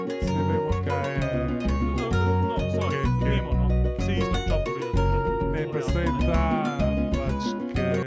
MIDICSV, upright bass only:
0, 0, Header, 1, 2, 480
1, 0, Start_track
1, 0, Key_signature, 5, "major"
1, 0, Tempo, 314301
1, 325, Time_signature, 6, 3, 24, 8
1, 6092, Key_signature, 6, "major"
1, 12257, End_track
2, 0, Start_track
2, 0, Title_t, "Upright bass"
2, 0, Program_c, 0, 32
2, 332, Note_on_c, 0, 42, 88
2, 806, Note_off_c, 0, 42, 0
2, 1061, Note_on_c, 0, 42, 72
2, 1530, Note_off_c, 0, 42, 0
2, 1796, Note_on_c, 0, 37, 87
2, 2256, Note_off_c, 0, 37, 0
2, 2515, Note_on_c, 0, 37, 83
2, 2972, Note_off_c, 0, 37, 0
2, 3219, Note_on_c, 0, 42, 102
2, 3680, Note_off_c, 0, 42, 0
2, 3927, Note_on_c, 0, 42, 90
2, 4391, Note_off_c, 0, 42, 0
2, 4636, Note_on_c, 0, 35, 93
2, 5107, Note_off_c, 0, 35, 0
2, 5368, Note_on_c, 0, 35, 88
2, 5840, Note_off_c, 0, 35, 0
2, 6086, Note_on_c, 0, 30, 92
2, 6409, Note_off_c, 0, 30, 0
2, 6583, Note_on_c, 0, 30, 74
2, 6734, Note_off_c, 0, 30, 0
2, 6814, Note_on_c, 0, 30, 66
2, 6984, Note_off_c, 0, 30, 0
2, 7535, Note_on_c, 0, 30, 88
2, 7853, Note_off_c, 0, 30, 0
2, 8041, Note_on_c, 0, 30, 81
2, 8184, Note_off_c, 0, 30, 0
2, 8261, Note_on_c, 0, 30, 86
2, 8426, Note_off_c, 0, 30, 0
2, 8977, Note_on_c, 0, 37, 94
2, 9289, Note_off_c, 0, 37, 0
2, 9454, Note_on_c, 0, 37, 93
2, 9600, Note_off_c, 0, 37, 0
2, 9669, Note_on_c, 0, 37, 91
2, 9840, Note_off_c, 0, 37, 0
2, 10368, Note_on_c, 0, 37, 92
2, 10694, Note_off_c, 0, 37, 0
2, 10873, Note_on_c, 0, 37, 84
2, 11026, Note_off_c, 0, 37, 0
2, 11082, Note_on_c, 0, 37, 73
2, 11262, Note_off_c, 0, 37, 0
2, 11823, Note_on_c, 0, 42, 79
2, 12149, Note_off_c, 0, 42, 0
2, 12257, End_track
0, 0, End_of_file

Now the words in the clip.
Vse vemo, kaj je. Uh, um, no, sorry, Ke- ke- vemo, no. Se je isto čop povedal takrat. Ne, Zelo pa se ne. ta, pač, ki